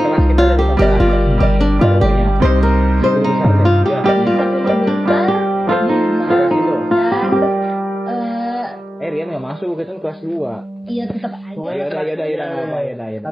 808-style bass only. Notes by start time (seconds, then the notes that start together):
0.18 C2
0.79 G1
1.00 G1
1.40 G1
1.81 G2
2.02 G1
2.42 C2
3.45 G2